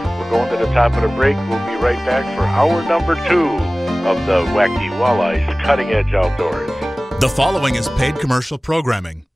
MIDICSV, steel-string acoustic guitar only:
0, 0, Header, 1, 2, 480
1, 0, Start_track
1, 0, Key_signature, -2, "minor"
1, 0, Tempo, 294406
1, 77, Time_signature, 4, 2, 24, 8
1, 13423, End_track
2, 0, Start_track
2, 0, Title_t, "Steel-string acoustic guitar"
2, 0, Program_c, 0, 25
2, 77, Note_on_c, 0, 41, 94
2, 550, Note_on_c, 0, 53, 84
2, 561, Note_on_c, 0, 57, 86
2, 575, Note_on_c, 0, 60, 90
2, 586, Note_on_c, 0, 65, 90
2, 991, Note_off_c, 0, 41, 0
2, 1010, Note_off_c, 0, 53, 0
2, 1016, Note_off_c, 0, 57, 0
2, 1023, Note_off_c, 0, 60, 0
2, 1028, Note_off_c, 0, 65, 0
2, 1038, Note_on_c, 0, 48, 95
2, 1508, Note_on_c, 0, 53, 81
2, 1523, Note_on_c, 0, 57, 86
2, 1534, Note_on_c, 0, 60, 86
2, 1543, Note_on_c, 0, 65, 87
2, 1952, Note_off_c, 0, 48, 0
2, 1970, Note_off_c, 0, 53, 0
2, 1977, Note_off_c, 0, 57, 0
2, 1982, Note_off_c, 0, 60, 0
2, 1987, Note_off_c, 0, 65, 0
2, 1993, Note_on_c, 0, 43, 95
2, 2460, Note_on_c, 0, 55, 83
2, 2471, Note_on_c, 0, 58, 87
2, 2484, Note_on_c, 0, 62, 87
2, 2495, Note_on_c, 0, 67, 98
2, 2910, Note_off_c, 0, 43, 0
2, 2926, Note_off_c, 0, 55, 0
2, 2932, Note_off_c, 0, 58, 0
2, 2938, Note_off_c, 0, 62, 0
2, 2944, Note_off_c, 0, 67, 0
2, 2960, Note_on_c, 0, 50, 97
2, 3438, Note_on_c, 0, 55, 84
2, 3447, Note_on_c, 0, 58, 89
2, 3460, Note_on_c, 0, 62, 98
2, 3470, Note_on_c, 0, 67, 93
2, 3874, Note_off_c, 0, 50, 0
2, 3896, Note_off_c, 0, 55, 0
2, 3900, Note_off_c, 0, 58, 0
2, 3907, Note_off_c, 0, 62, 0
2, 3912, Note_off_c, 0, 67, 0
2, 3926, Note_on_c, 0, 43, 94
2, 4399, Note_on_c, 0, 55, 90
2, 4410, Note_on_c, 0, 58, 90
2, 4420, Note_on_c, 0, 62, 93
2, 4433, Note_on_c, 0, 67, 90
2, 4631, Note_off_c, 0, 67, 0
2, 4644, Note_off_c, 0, 55, 0
2, 4649, Note_off_c, 0, 58, 0
2, 4651, Note_on_c, 0, 67, 63
2, 4654, Note_off_c, 0, 62, 0
2, 4682, Note_on_c, 0, 62, 52
2, 4838, Note_off_c, 0, 43, 0
2, 4869, Note_off_c, 0, 67, 0
2, 4884, Note_off_c, 0, 62, 0
2, 4885, Note_on_c, 0, 50, 100
2, 5350, Note_on_c, 0, 55, 80
2, 5364, Note_on_c, 0, 58, 83
2, 5374, Note_on_c, 0, 62, 91
2, 5388, Note_on_c, 0, 67, 91
2, 5587, Note_off_c, 0, 67, 0
2, 5600, Note_off_c, 0, 55, 0
2, 5607, Note_off_c, 0, 58, 0
2, 5607, Note_on_c, 0, 67, 62
2, 5612, Note_off_c, 0, 62, 0
2, 5637, Note_on_c, 0, 62, 52
2, 5799, Note_off_c, 0, 50, 0
2, 5827, Note_off_c, 0, 67, 0
2, 5842, Note_off_c, 0, 62, 0
2, 5842, Note_on_c, 0, 41, 93
2, 6316, Note_on_c, 0, 53, 78
2, 6324, Note_on_c, 0, 57, 80
2, 6337, Note_on_c, 0, 60, 90
2, 6347, Note_on_c, 0, 65, 94
2, 6757, Note_off_c, 0, 41, 0
2, 6776, Note_off_c, 0, 53, 0
2, 6781, Note_off_c, 0, 57, 0
2, 6787, Note_off_c, 0, 60, 0
2, 6792, Note_off_c, 0, 65, 0
2, 6803, Note_on_c, 0, 48, 94
2, 7279, Note_on_c, 0, 53, 83
2, 7289, Note_on_c, 0, 57, 94
2, 7302, Note_on_c, 0, 60, 87
2, 7311, Note_on_c, 0, 65, 98
2, 7718, Note_off_c, 0, 48, 0
2, 7738, Note_off_c, 0, 53, 0
2, 7743, Note_off_c, 0, 57, 0
2, 7750, Note_off_c, 0, 60, 0
2, 7754, Note_off_c, 0, 65, 0
2, 7763, Note_on_c, 0, 43, 95
2, 8233, Note_on_c, 0, 55, 88
2, 8247, Note_on_c, 0, 58, 92
2, 8258, Note_on_c, 0, 62, 97
2, 8265, Note_on_c, 0, 67, 98
2, 8678, Note_off_c, 0, 43, 0
2, 8696, Note_off_c, 0, 55, 0
2, 8702, Note_off_c, 0, 58, 0
2, 8708, Note_off_c, 0, 62, 0
2, 8712, Note_off_c, 0, 67, 0
2, 8726, Note_on_c, 0, 50, 90
2, 9193, Note_on_c, 0, 55, 80
2, 9203, Note_on_c, 0, 58, 90
2, 9214, Note_on_c, 0, 62, 84
2, 9222, Note_on_c, 0, 67, 87
2, 9639, Note_off_c, 0, 50, 0
2, 9655, Note_off_c, 0, 55, 0
2, 9660, Note_off_c, 0, 58, 0
2, 9666, Note_off_c, 0, 62, 0
2, 9670, Note_off_c, 0, 67, 0
2, 10167, Note_on_c, 0, 72, 70
2, 10407, Note_off_c, 0, 72, 0
2, 10413, Note_on_c, 0, 69, 88
2, 10625, Note_off_c, 0, 69, 0
2, 10632, Note_on_c, 0, 70, 87
2, 10883, Note_off_c, 0, 70, 0
2, 10890, Note_on_c, 0, 72, 107
2, 11105, Note_off_c, 0, 72, 0
2, 11112, Note_on_c, 0, 70, 81
2, 11359, Note_off_c, 0, 70, 0
2, 11365, Note_on_c, 0, 69, 91
2, 11587, Note_off_c, 0, 69, 0
2, 11593, Note_on_c, 0, 70, 79
2, 11844, Note_off_c, 0, 70, 0
2, 11858, Note_on_c, 0, 72, 88
2, 12075, Note_off_c, 0, 72, 0
2, 12086, Note_on_c, 0, 74, 89
2, 12331, Note_off_c, 0, 74, 0
2, 12348, Note_on_c, 0, 71, 84
2, 12556, Note_off_c, 0, 71, 0
2, 12562, Note_on_c, 0, 72, 100
2, 12808, Note_off_c, 0, 72, 0
2, 12820, Note_on_c, 0, 71, 94
2, 13036, Note_off_c, 0, 71, 0
2, 13044, Note_on_c, 0, 70, 83
2, 13289, Note_off_c, 0, 70, 0
2, 13302, Note_on_c, 0, 69, 92
2, 13423, Note_off_c, 0, 69, 0
2, 13423, End_track
0, 0, End_of_file